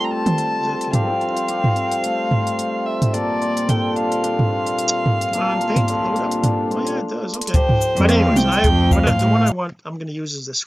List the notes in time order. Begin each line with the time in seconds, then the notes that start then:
Already playing: F3 G3 A3 C4 D4 F4 G4 A4
0.04 A#5
0.11 F4 A5
0.26 mid tom, open hi-hat
0.38 open hi-hat
0.81 open hi-hat
0.93 F3 G4 F5, mid tom, open hi-hat
1.21 F4, open hi-hat
1.37 open hi-hat
1.48 C4 F4 G4, open hi-hat
1.64 mid tom
1.76 C4, open hi-hat
1.91 open hi-hat
2.04 A3, open hi-hat
2.31 F4, mid tom
2.47 open hi-hat
2.59 open hi-hat
2.86 E5
3.02 mid tom, open hi-hat
3.14 A#2 A#3 A4 D5, open hi-hat
3.41 F4, open hi-hat
3.57 open hi-hat
3.68 D4 F4 A4 G5, mid tom, open hi-hat
3.96 D4 F5, open hi-hat
4.12 open hi-hat
4.23 D4, open hi-hat
4.39 mid tom
4.51 F4
4.66 open hi-hat
4.78 open hi-hat
5.06 mid tom
5.21 open hi-hat
5.33 A#3 A4, open hi-hat
5.61 F4, open hi-hat
5.76 mid tom, open hi-hat
5.88 D4 F4 A4, open hi-hat
6.16 D4, open hi-hat
6.31 open hi-hat
6.43 D4, mid tom, open hi-hat
6.71 F4, open hi-hat
6.87 open hi-hat
7.34 closed hi-hat
7.42 closed hi-hat
7.47 closed hi-hat
7.54 F3 G4 C5, kick, open hi-hat, cabasa
7.69 mid tom
7.81 open hi-hat, cabasa
7.97 F2, open hi-hat, cabasa
8.09 C4 F5, cross-stick, open hi-hat, cabasa
8.36 C2 G5, mid tom, open hi-hat, cabasa
8.52 cabasa
8.64 F2 A3, kick, open hi-hat, cabasa
8.91 F5, kick, cabasa
9.07 cross-stick, mid tom, open hi-hat, cabasa
9.19 A2, open hi-hat, cabasa
9.47 cabasa